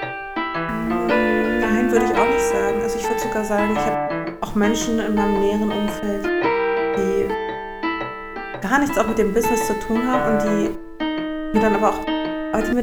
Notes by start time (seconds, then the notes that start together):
Already playing: G4
0.02 C3
0.36 E4
0.54 E3
0.90 F3
1.09 G3 D4 F4 B4
1.44 F4
1.62 A3
1.96 B3
2.14 C3 G3 E4 G4 A#4
2.50 E4
2.68 C3
3.04 A4
3.21 C3
3.58 E4
3.75 D3
4.10 E3
4.27 F3
4.63 D#4
4.81 F3
5.17 A4
5.35 F3
5.70 D#4
5.88 F3
6.24 F4
6.41 C3 G3 E4 G4 A#4
6.77 E4
6.94 C3
7.29 A4
7.49 C3
7.83 E4
8.01 C3
8.36 G4
8.54 C3
8.89 E4
9.08 C3
9.43 A4
9.60 C3
9.95 E4
10.13 D3
10.46 E3
10.66 F3
11.00 D#4
11.18 F3
11.55 A4
11.74 F3
12.07 D#4
12.25 F3
12.61 F4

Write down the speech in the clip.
Mm, nein, würde ich auch nicht sagen. Also ich würde sogar sagen, ich habe auch Menschen in meinem näheren Umfeld, die gar nichts auch mit dem Business zu tun haben und die mir dann aber auch aber die mir